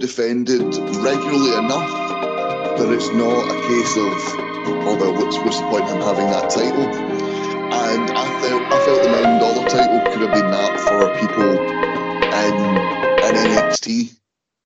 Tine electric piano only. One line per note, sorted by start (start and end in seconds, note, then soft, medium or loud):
0.59 2.72 F3 medium
0.59 2.72 G#3 medium
0.59 2.72 C4 medium
0.59 2.73 D#4 medium
0.59 2.73 G4 medium
2.22 2.37 A#4 medium
2.22 2.36 D#5 medium
2.37 2.63 C5 medium
2.37 2.63 F5 medium
2.64 2.90 A#4 medium
2.64 2.90 D#5 medium
2.75 4.61 A#2 medium
2.75 4.61 F3 medium
2.75 4.62 C4 medium
2.75 4.62 C#4 medium
2.75 4.62 D#4 medium
2.75 4.62 G#4 medium
4.65 6.50 F3 medium
4.65 6.51 A#3 medium
4.65 6.51 C4 medium
4.65 6.51 D#4 medium
4.65 6.52 G#4 medium
5.89 6.00 A#4 medium
5.89 6.00 D#5 medium
6.01 6.15 C5 medium
6.01 6.15 F5 medium
6.16 6.27 C5 medium
6.16 6.27 G5 medium
6.28 6.42 C5 medium
6.28 6.42 F5 medium
6.43 6.69 A#4 medium
6.43 6.68 D#5 medium
6.54 7.09 F#3 medium
6.54 7.09 A3 medium
6.54 7.09 C4 medium
6.54 7.08 D#4 medium
6.54 7.09 G#4 medium
7.08 9.20 C#2 medium
7.08 9.21 C3 medium
7.08 9.21 F3 medium
7.08 9.21 G#3 medium
7.08 9.21 D#4 medium
7.08 8.42 G4 medium
8.86 8.98 G4 medium
8.86 8.97 C5 medium
8.98 9.12 G#4 medium
8.98 9.12 C#5 medium
9.13 9.39 A#4 medium
9.13 9.39 D#5 medium
9.24 11.37 F3 medium
9.24 11.37 G#3 medium
9.24 11.37 C4 medium
9.24 11.38 D#4 medium
9.24 11.38 G4 medium
11.40 13.26 F3 medium
11.40 13.26 C4 medium
11.40 13.27 C#4 medium
11.40 13.27 D#4 medium
11.40 13.27 G#4 medium
13.29 13.76 F3 medium
13.29 13.76 A#3 medium
13.29 13.76 C4 medium
13.29 13.76 D#4 medium
13.29 13.76 G#4 medium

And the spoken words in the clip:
defended regularly enough that it's not a case of oh well, what's what's the point of him having that title? And I felt I felt the million dollar title could have been that for people in in NXT.